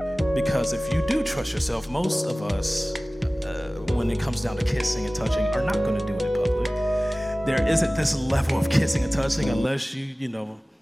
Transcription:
Already playing: 808-style bass F#1, fm electric piano F#3 C#4 E4 G#4 B4
0.01 soft synth lead D#5
0.19 808-style bass D#1, fm electric piano D#3 D#4 F#4 A#4 C#5, soft synth lead C#5, kick, closed hi-hat
0.46 closed hi-hat
0.64 closed hi-hat
0.91 808-style bass D#1, kick, closed hi-hat
1.11 finger snap, closed hi-hat
1.38 808-style bass A#1, closed hi-hat
1.57 808-style bass D#1, kick, closed hi-hat
1.84 closed hi-hat
2.04 fm electric piano D#3 D#4 F#4 A#4 B4, closed hi-hat
2.12 fm electric piano C#5
2.30 closed hi-hat
2.50 808-style bass D#1, kick, closed hi-hat
2.77 closed hi-hat
2.95 finger snap, closed hi-hat
3.22 808-style bass F#1, kick
3.42 closed hi-hat
3.88 808-style bass G#1, fm electric piano G#2 G#3 F#4 A#4 B4, steel-string acoustic guitar G#3, kick, closed hi-hat
4.15 closed hi-hat
4.33 closed hi-hat
4.60 808-style bass G#1, kick, closed hi-hat
4.80 steel-string acoustic guitar D#4 F#4 B4, finger snap, closed hi-hat
5.08 closed hi-hat
5.26 808-style bass G#1, steel-string acoustic guitar E4, soft synth lead D#5, kick, closed hi-hat
5.53 steel-string acoustic guitar F#4, soft synth lead C#5, closed hi-hat
5.72 fm electric piano G#2 G#3 F#4 G#4 B4, steel-string acoustic guitar D#4, closed hi-hat
6.00 closed hi-hat
6.20 steel-string acoustic guitar F#4 B4, soft synth lead B4, closed hi-hat
6.45 808-style bass G#1, kick, closed hi-hat
6.65 steel-string acoustic guitar B4, soft synth lead D#5, finger snap, closed hi-hat
7.12 soft synth lead E5, closed hi-hat
7.57 808-style bass G#1, fm electric piano G#2 G#3 C#4 E4 B4, steel-string acoustic guitar G#3, kick, closed hi-hat
7.85 closed hi-hat
8.03 closed hi-hat
8.30 808-style bass D#2, kick, closed hi-hat
8.49 steel-string acoustic guitar C#4 E4 B4, finger snap, closed hi-hat
8.77 closed hi-hat
8.95 808-style bass G#1, steel-string acoustic guitar E4, kick, closed hi-hat
9.23 closed hi-hat
9.41 fm electric piano G#2 G#3 D#4 E4 B4, steel-string acoustic guitar C#4, closed hi-hat

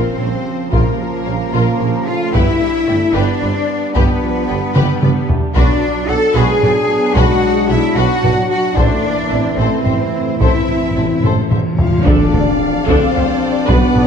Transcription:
Already playing: trombone section C#3 F3, viola section F3, french horn section C4, cello section C4, violin section F4 A#4 C5, impact
0.18 double bass section A#1, tuba A#1, viola section G3, violin section A#4 C#5
0.46 viola section F3
0.71 tuba A#1, double bass section A#1, viola section G3, cello section A#3, french horn section A#3, violin section F4 A#4, taiko
1.00 viola section F3
1.26 tuba A#1, double bass section A#1, viola section G3, violin section C#5 F5
1.52 tuba A#1, double bass section A#1, viola section F3, violin section F4 A#4
1.80 tuba A#1, double bass section A#1, viola section G3, violin section A#4 C#5
2.06 viola section A3, cello section F4, french horn section F4, violin section F5
2.33 double bass section G1, tuba G1, trombone section G3 D4, viola section B3, cello section E4, french horn section E4, violin section G4 B4 E5, taiko
2.62 viola section G3
2.88 tuba G1, double bass section G1, viola section A3, violin section D5 G5
3.14 tuba G1, double bass section G1, viola section B3, cello section D4, french horn section D4, violin section G4 B4 D5
3.41 tuba G1, double bass section G1, viola section C4, violin section B4 D5
3.69 viola section B3
3.95 tuba G1, double bass section G1, viola section G3, cello section B3, french horn section B3, violin section G4 B4, taiko
4.23 viola section F3
4.48 tuba G1, double bass section G1, viola section G3, violin section D5 G5
4.74 tuba G1, double bass section G1, violin section G4 B4, taiko mid
5.02 tuba G1, double bass section G1, violin section B4 D5, taiko mid
5.29 taiko low
5.55 double bass section B1, tuba B1, viola section F#3, trombone section F#3 D4, cello section D4, french horn section D4, violin section F#4 B4 D5, taiko
6.08 double bass section B1, tuba B1, french horn section A4, cello section A4, violin section D5 F#5 A5
6.34 double bass section B1, tuba B1, viola section G#3, violin section F#4 B4 G#5, french horn section G#4, cello section G#4
6.62 tuba B1, double bass section B1, viola section F#3, violin section B4 D5, taiko low-mid
6.91 viola section B3
7.15 double bass section B1, tuba B1, viola section G#3, violin section F#4 B4 F#5, french horn section F#4, cello section F#4, taiko
7.69 double bass section B1, tuba B1, cello section E4, french horn section E4, violin section D5 E5 F#5
7.96 double bass section B1, tuba B1, viola section F#3, violin section F#4 B4 F#5, french horn section F#4, cello section F#4
8.23 double bass section B1, tuba B1, violin section B4 D5, taiko low-mid
8.50 cello section F#4, french horn section F#4, violin section F#5
8.75 tuba A1, double bass section A1, trombone section E3 E4, viola section A3, french horn section D4, cello section D4, violin section A4 C5 D5, taiko
8.85 timpani A2
9.00 timpani A2, viola section A#3
9.06 timpani A2
9.14 timpani A2
9.22 timpani A2
9.28 double bass section A1, tuba A1, timpani A2, viola section C4, violin section E5 A5
9.37 timpani A2
9.44 timpani A2
9.57 double bass section A1, tuba A1, timpani A2, viola section A3, french horn section C4, cello section C4, violin section A4 C5
9.67 timpani A2
9.82 double bass section A1, tuba A1, timpani A2, viola section G3, violin section C5 E5, taiko low-mid
9.98 timpani A2
10.05 timpani A2
10.12 timpani A2, viola section A3
10.20 timpani A2
10.28 timpani A2
10.36 double bass section A1, timpani A2, french horn section E4
10.40 tuba A1, viola section C4, cello section E4, violin section A4 C5 E5, taiko
10.52 timpani A2
10.60 timpani A2
10.68 timpani A2
10.75 timpani A2
10.83 timpani A2
10.90 timpani A2
10.95 double bass section A1, tuba A1, timpani A2, violin section E5 A5
11.06 timpani A2
11.12 timpani A2
11.20 double bass section A1, tuba A1, timpani A2, violin section A4 C5, taiko low-mid
11.28 timpani A2
11.36 timpani A2
11.44 timpani A2
11.50 double bass section A1, tuba A1, timpani A2, violin section C5 E5, taiko low-mid
11.58 timpani A2
11.66 timpani A2
11.74 timpani A2, french horn section F4
11.79 timpani A2, violin section F5, taiko low
11.89 timpani A2
11.97 timpani A2
12.04 tuba D2, double bass section D2, cello section D3, trombone section F3 D4, french horn section D4, viola section D4 A4, violin section D5 F5, taiko, tam-tam, impact
12.33 double bass section D2, tuba D2, cello section D3, viola section A4, taiko low-mid
12.86 double bass section D2, tuba D2, cello section D3, french horn section C4, viola section D4 A4, violin section C5, taiko
13.14 tuba D2, double bass section D2, cello section D3, viola section A4
13.68 tuba B1, double bass section B1, cello section B2, trombone section F#3, french horn section B3, viola section F#4 B4, violin section B4 F#5, taiko
13.95 double bass section B1, tuba B1, cello section B2, viola section B4 D5, taiko low-mid

